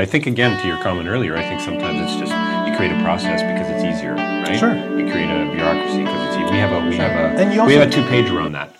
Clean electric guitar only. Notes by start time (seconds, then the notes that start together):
0.43 F#4
1.36 D4
1.83 F#4
2.31 E4
2.78 D4
3.24 A3
4.18 G4
5.12 D4
5.59 F#4
6.06 E4
6.52 D4
6.99 A3
7.93 F#4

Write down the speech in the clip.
I think again to your comment earlier, I think sometimes it's just you create a process because it's easier, right? Sure. You create a bureaucracy because it's we have a we have a And you we have a two pager on that.